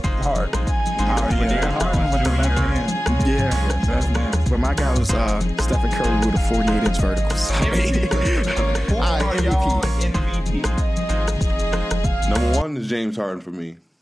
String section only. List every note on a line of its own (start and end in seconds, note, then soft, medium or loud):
0.04 2.23 F3 medium
0.04 2.23 C4 medium
0.04 2.23 D#4 medium
0.04 5.05 G#4 medium
2.25 5.07 F3 medium
2.25 5.06 C#4 medium
2.25 5.07 F4 medium
5.09 7.59 F3 medium
5.09 7.59 C4 medium
5.09 7.59 D#4 medium
5.09 7.59 G#4 medium
7.62 10.12 A#3 medium
7.62 10.12 C#4 medium
7.62 10.12 F4 medium
10.15 12.33 F3 medium
10.15 12.33 C4 medium
10.15 12.33 D#4 medium
10.15 12.62 G#4 medium
12.36 12.62 F3 medium
12.36 12.62 C#4 medium
12.36 12.62 F4 medium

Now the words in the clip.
Harden. Oh yeah, With that Harden Jones with the left hand. Yeah. Yeah, so- that's nasty. But my guy was uh, Stephen Curry with a 48 inch verticals. I mean, Who All right, are MVP. y'all MVP? Number one is James Harden for me